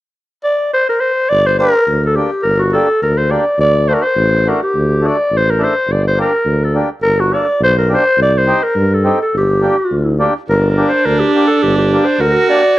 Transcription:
0.44 0.71 D5 medium
0.73 0.86 C5 medium
0.89 1.02 A#4 medium
1.00 1.30 C5 medium
1.29 1.65 G1 medium
1.29 1.48 D5 loud
1.46 1.58 C5 medium
1.59 1.73 A#3 medium
1.59 1.73 D4 medium
1.59 1.74 G4 medium
1.59 2.03 A#4 loud
1.87 2.21 D2 medium
2.03 2.18 A4 medium
2.03 2.08 A#4 medium
2.16 2.31 A#3 medium
2.16 2.30 D4 medium
2.16 2.44 G4 medium
2.16 2.31 G4 medium
2.43 2.78 G1 medium
2.43 2.60 A#4 medium
2.59 2.74 F#4 medium
2.73 2.87 A#3 medium
2.73 2.88 D4 medium
2.73 2.89 G4 medium
2.73 3.02 A4 medium
3.02 3.37 D2 medium
3.02 3.19 A#4 medium
3.17 3.33 C5 medium
3.30 3.45 A#3 medium
3.30 3.45 D4 medium
3.30 3.45 G4 medium
3.30 3.60 D5 medium
3.58 3.93 D2 loud
3.58 3.90 D5 loud
3.88 4.03 A3 medium
3.88 4.03 D4 medium
3.88 4.03 F#4 medium
3.88 3.96 C5 medium
3.94 4.04 A#4 medium
4.02 4.50 C5 medium
4.16 4.51 A1 loud
4.46 4.60 A3 medium
4.46 4.61 D4 medium
4.46 4.61 F#4 medium
4.46 4.62 A#4 medium
4.63 5.08 G4 medium
4.74 5.09 D2 medium
5.01 5.16 A3 medium
5.01 5.17 D4 medium
5.01 5.17 F#4 medium
5.07 5.39 D5 medium
5.31 5.66 A1 medium
5.37 5.52 C5 medium
5.50 5.65 A#4 medium
5.58 5.74 A3 medium
5.58 5.74 D4 medium
5.58 5.74 A4 medium
5.64 5.93 C5 medium
5.88 6.23 G1 loud
5.88 6.05 D5 medium
6.07 6.19 C5 medium
6.17 6.31 A#3 medium
6.17 6.32 D4 medium
6.17 6.33 G4 medium
6.21 6.65 A#4 medium
6.46 6.80 D2 medium
6.64 6.77 A4 medium
6.74 6.89 A#3 medium
6.74 6.89 D4 medium
6.74 6.90 G4 medium
7.02 7.37 G1 medium
7.02 7.21 A#4 medium
7.20 7.35 F#4 medium
7.32 7.46 A#3 medium
7.32 7.47 D4 medium
7.32 7.47 A4 medium
7.32 7.62 D5 medium
7.60 7.95 B1 loud
7.60 7.76 C5 medium
7.78 7.96 A#4 medium
7.89 8.04 A#3 medium
7.89 8.04 D4 medium
7.89 8.04 G4 medium
7.94 8.21 C5 medium
8.17 8.52 C2 medium
8.22 8.39 D5 medium
8.38 8.65 C5 medium
8.47 8.61 C4 medium
8.47 8.61 D#4 medium
8.47 8.62 G4 medium
8.63 8.95 A#4 medium
8.76 9.10 G2 loud
8.94 9.21 A4 medium
9.04 9.18 C4 medium
9.04 9.19 D#4 medium
9.04 9.19 G4 medium
9.22 9.34 A4 medium
9.33 9.68 G1 medium
9.33 10.17 G4 medium
9.61 9.76 A#3 medium
9.61 9.76 D4 medium
9.61 9.76 G4 medium
9.91 10.25 D2 medium
10.19 10.33 A#3 medium
10.19 10.34 D4 medium
10.19 10.34 G4 medium
10.48 10.83 G1 loud
10.48 12.22 D4 medium
10.48 10.67 A#4 medium
10.70 10.90 A#4 medium
10.77 10.91 A#3 medium
10.77 10.91 D4 medium
10.77 10.91 G4 medium
10.89 11.07 C5 medium
11.05 11.23 D2 medium
11.05 11.21 A#4 medium
11.19 11.46 G4 medium
11.34 11.48 A#3 medium
11.34 11.49 D4 medium
11.34 11.49 G4 medium
11.47 11.64 A4 medium
11.63 11.97 G1 loud
11.63 11.77 G4 medium
11.78 12.06 G4 medium
11.93 12.06 A#3 medium
11.93 12.07 D4 medium
11.93 12.07 G4 medium
12.05 12.22 C5 medium
12.19 12.36 D2 medium
12.19 12.79 F#4 loud
12.19 12.49 A#4 medium
12.49 12.63 A#3 medium
12.49 12.63 D4 medium
12.49 12.63 G4 medium
12.49 12.79 D5 loud

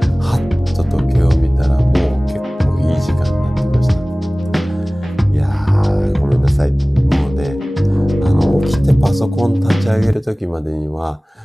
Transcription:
0.00 0.48 F1 medium
0.00 5.18 G#3 loud
0.00 10.13 F4 medium
0.00 1.54 A#4 medium
0.00 10.13 F5 medium
0.00 kick loud
0.00 shaker soft
0.22 6.55 D#4 medium
0.51 0.96 F1 medium
0.66 shaker soft
0.97 2.25 C2 medium
0.97 6.28 C5 medium
1.15 low conga medium
1.31 kick loud
1.31 shaker soft
1.63 shaker soft
1.79 low conga medium
1.95 snare medium
1.95 shaker soft
2.27 shaker soft
2.60 3.06 F1 medium
2.60 kick loud
2.60 shaker soft
3.09 3.54 F1 medium
3.25 shaker soft
3.57 3.85 C2 medium
3.57 shaker soft
3.74 low conga medium
3.89 5.15 F2 medium
3.89 kick loud
3.89 shaker soft
4.22 shaker soft
4.54 snare medium
4.54 shaker soft
4.86 shaker soft
5.19 5.64 G1 loud
5.19 10.13 G3 medium
5.19 kick loud
5.19 shaker soft
5.46 10.13 C#4 medium
5.67 6.12 G1 medium
5.67 10.13 A#4 medium
5.83 shaker soft
6.15 7.41 C#2 loud
6.32 low conga medium
6.48 kick loud
6.48 shaker soft
6.80 shaker soft
6.96 low conga medium
7.12 snare medium
7.12 shaker soft
7.44 shaker soft
7.76 8.22 G1 loud
7.76 shaker soft
8.09 shaker soft
8.26 8.70 G1 medium
8.41 shaker medium
8.73 9.02 C#2 loud
8.73 shaker soft
8.90 low conga medium
9.05 10.01 G2 medium
9.05 shaker medium
9.38 shaker soft
9.70 snare medium
9.70 shaker medium
10.02 10.13 G1 medium
10.02 shaker soft

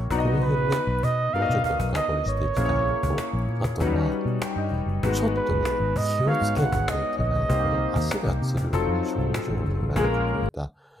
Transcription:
0.00 0.13 A#3 medium
0.00 0.13 E4 medium
0.00 0.11 F#4 medium
0.00 0.12 G4 medium
0.00 0.12 C#5 medium
0.10 0.57 B1 medium
0.10 1.04 B3 medium
0.10 1.04 D#4 medium
0.10 1.04 F#4 medium
0.10 0.18 D5 medium
0.10 1.04 A#5 medium
0.10 cajon bass loud
0.18 1.08 D#5 medium
0.26 cajon slap soft
0.41 1.05 B4 medium
0.41 cajon slap soft
0.57 0.69 A#1 medium
0.57 cajon slap soft
0.72 cajon slap loud
0.87 0.99 B1 loud
1.03 1.27 B2 medium
1.03 1.35 D#5 medium
1.03 cajon bass medium
1.19 cajon slap soft
1.34 2.28 B3 medium
1.34 2.28 D#4 medium
1.34 2.28 F#4 medium
1.34 2.28 A#4 medium
1.34 1.41 D5 medium
1.34 1.65 F5 loud
1.34 muted fingered electric bass stroke soft
1.34 cajon slap soft
1.42 2.31 D#5 medium
1.49 1.61 B2 loud
1.64 1.79 F5 medium
1.64 cajon bass medium
1.80 1.92 B1 medium
1.80 cajon bass medium
1.80 cajon slap soft
1.95 2.25 D#5 medium
1.95 cajon slap loud
2.26 2.50 G#1 medium
2.26 3.46 C#5 medium
2.26 cajon slap soft
2.41 cajon slap soft
2.56 2.93 A#1 loud
2.56 3.50 A#3 medium
2.56 3.50 C#4 medium
2.56 3.51 E4 medium
2.56 3.51 G#4 medium
2.56 2.64 C5 medium
2.56 cajon bass loud
2.65 3.54 C#5 medium
2.87 cajon slap soft
3.03 3.15 C#2 medium
3.03 cajon bass medium
3.18 cajon slap loud
3.33 3.46 A#1 loud
3.48 3.73 A#2 medium
3.48 cajon slap soft
3.64 cajon bass medium
3.64 cajon slap soft
3.80 3.92 D#2 loud
3.80 3.87 F#3 medium
3.80 4.73 C#4 medium
3.80 4.74 D#4 medium
3.80 4.74 F#4 medium
3.80 4.74 B4 medium
3.80 cajon bass medium
3.87 4.77 G3 medium
3.95 4.07 D#3 medium
4.11 cajon slap soft
4.25 4.38 B2 medium
4.25 cajon slap soft
4.42 4.56 G5 medium
4.42 cajon slap loud
4.56 4.68 G2 medium
4.56 5.00 D#5 medium
4.71 4.84 E1 medium
4.71 cajon slap soft
4.86 4.99 F#1 medium
4.86 cajon slap soft
5.03 5.39 G#1 medium
5.03 5.96 G#3 medium
5.03 5.96 B3 medium
5.03 5.97 D#4 medium
5.03 5.97 F#4 medium
5.03 5.97 B4 medium
5.03 cajon bass loud
5.18 cajon slap soft
5.34 5.99 B4 medium
5.34 cajon slap soft
5.49 5.61 F#1 medium
5.49 cajon slap soft
5.65 cajon slap medium
5.80 5.92 G#1 medium
5.96 6.20 G#2 loud
5.96 6.30 D#5 medium
5.96 cajon bass medium
6.11 cajon slap soft
6.26 7.20 G#3 medium
6.26 7.20 B3 medium
6.26 7.20 D#4 medium
6.26 7.20 F#4 medium
6.26 7.20 C#5 medium
6.26 6.57 F5 loud
6.26 muted fingered electric bass stroke soft
6.26 cajon slap soft
6.41 6.54 G#2 medium
6.57 6.91 F#5 medium
6.57 cajon bass medium
6.72 6.85 G#1 medium
6.72 cajon bass medium
6.72 cajon slap soft
6.88 7.19 D#5 medium
6.88 cajon slap loud
7.19 7.43 A#1 medium
7.19 8.38 D#5 medium
7.19 cajon slap soft
7.34 cajon slap soft
7.49 7.86 C2 medium
7.49 8.43 A#3 medium
7.49 8.43 C4 medium
7.49 8.43 D#4 medium
7.49 8.43 G4 medium
7.49 8.43 C5 medium
7.49 cajon bass loud
7.81 cajon slap soft
7.96 8.08 D#2 medium
7.96 cajon bass medium
8.11 cajon slap loud
8.27 8.39 C2 medium
8.41 8.66 C3 medium
8.41 cajon slap soft
8.57 cajon bass medium
8.57 cajon slap soft
8.73 8.85 F1 loud
8.73 9.66 F#3 medium
8.73 9.66 C4 medium
8.73 9.66 D#4 medium
8.73 9.67 F4 medium
8.73 9.67 A4 medium
8.73 cajon bass medium
8.88 9.00 F2 medium
9.04 cajon slap soft
9.18 9.30 C2 medium
9.18 cajon slap soft
9.34 cajon slap loud
9.50 9.62 A1 medium
9.65 9.77 F#1 medium
9.65 cajon slap soft
9.81 9.93 A1 medium
9.81 cajon slap soft
9.96 10.32 A#1 medium
9.96 10.49 G#3 medium
9.96 10.49 A#3 medium
9.96 10.49 C#4 medium
9.96 10.49 F4 medium
9.96 10.03 G#4 medium
9.96 cajon bass loud
10.04 10.49 A#4 medium
10.11 cajon slap soft
10.27 cajon slap soft
10.42 10.49 G#1 medium
10.42 cajon slap soft

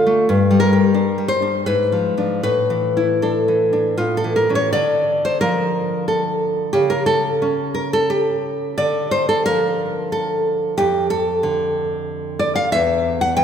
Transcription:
0.00 0.25 D3 medium
0.00 0.29 F4 medium
0.00 0.29 A4 medium
0.00 0.26 F5 medium
0.06 0.29 A3 medium
0.29 1.62 G2 medium
0.51 1.17 G3 medium
0.60 1.26 A#4 medium
0.73 1.66 G4 medium
0.94 1.41 D4 medium
1.18 1.66 G3 soft
1.28 1.64 C5 medium
1.42 1.66 D4 soft
1.66 2.41 G#2 medium
1.66 2.40 B4 medium
1.92 2.16 F3 soft
2.17 2.41 F3 soft
2.17 2.41 D4 soft
2.43 3.93 A2 medium
2.43 3.19 B4 medium
2.70 3.47 E3 soft
2.97 3.97 E4 medium
3.22 3.72 D4 medium
3.22 3.94 A4 medium
3.48 3.97 E3 soft
3.73 3.97 D4 soft
3.97 4.70 A2 medium
3.97 4.16 F4 medium
4.17 4.35 A4 medium
4.24 4.48 E3 soft
4.36 4.54 A#4 medium
4.49 4.70 E3 soft
4.49 4.71 C#4 soft
4.55 4.72 C#5 medium
4.73 6.71 D3 medium
4.73 5.23 D5 loud
5.25 5.40 C5 medium
5.41 6.73 F3 medium
5.41 6.05 A#4 loud
6.08 6.71 A4 medium
6.73 8.74 C#3 medium
6.73 6.90 G4 medium
6.90 7.06 A#4 medium
7.06 7.73 A4 medium
7.42 8.78 C#4 medium
7.74 7.92 A#4 medium
7.93 8.10 A4 medium
8.10 8.75 G4 medium
8.78 10.74 D3 medium
8.78 9.11 D5 medium
9.11 9.28 C5 medium
9.29 9.45 A4 medium
9.46 10.79 F3 soft
9.46 10.10 A#4 loud
10.12 10.75 A4 medium
10.78 12.68 F2 medium
10.78 11.09 G4 loud
11.10 12.04 A4 medium
11.43 12.72 D3 medium
12.39 12.55 D5 medium
12.55 12.72 F5 medium
12.72 13.44 E2 medium
12.72 13.18 E5 loud
13.21 13.36 F#5 medium
13.37 13.44 E3 medium
13.37 13.44 G5 medium

